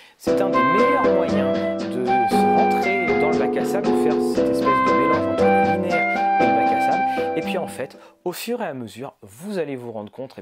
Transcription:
0.26 C2 C4 E4 B4 D5, kick, snare, shaker
0.52 C5, snare, shaker
0.78 E4 B4 D5, cross-stick, snare, shaker
1.03 G2 E4 B4 D5 E5, kick, snare, shaker
1.28 G2 G3 E4 B4 D5 E5, kick, cross-stick, snare, shaker
1.54 G2, snare, shaker
1.79 snare, shaker
2.05 G5, kick, snare, shaker
2.31 G1 G3 B3 F4 G#4 G5, kick, cross-stick, snare, shaker
2.57 snare, shaker
2.82 F5, snare, shaker
3.07 D2 B3 F4 G#4, kick, cross-stick, snare, shaker
3.33 D2 D3, kick, snare, shaker
3.59 D2, snare, shaker
3.84 B3 F4 G#4, cross-stick, snare, shaker
4.09 kick, snare, shaker
4.35 C2 C4 E4 B4 D5, kick, snare, shaker
4.61 C5, snare, shaker
4.87 E4 B4 D5, cross-stick, snare, shaker
5.12 G2 E5, kick, snare, shaker
5.38 G2 G3 E4 B4 D5, kick, cross-stick, snare, shaker
5.42 G5
5.62 G2 G5, snare, shaker
5.90 F5, snare, shaker
6.15 G5, kick, snare, shaker
6.39 C2 C4 E4 B4 D5, kick, cross-stick, snare, shaker
6.66 snare, shaker
6.91 snare, shaker
7.17 G2 E4 B4 D5, kick, cross-stick, snare, shaker
7.42 G2 G3, kick, snare, shaker
7.67 G2, snare, shaker
7.93 E4 B4 D5, cross-stick, snare, shaker
8.20 kick, snare, shaker

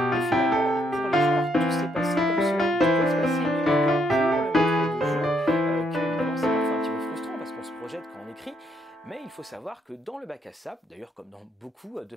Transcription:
Already playing: B2 G4 A5
0.12 F4
0.32 C3 E4 G5
0.52 A4
0.92 G4
1.13 D3 F4 F5
1.54 E3 C4
1.96 F3 D4
2.17 E4
2.38 G3
2.60 F4
2.81 E3 E4 C5
3.01 D4
3.23 C4
3.45 D4
3.66 D3 E4 D5
3.88 F4
4.10 C3 G4 E5
4.32 A4
4.55 E3 G#4 B4
5.01 D3 C5
5.24 D5
5.47 E3 E4 C5
5.94 D4 B4
6.19 C4
6.43 A3 C4 E4 A4

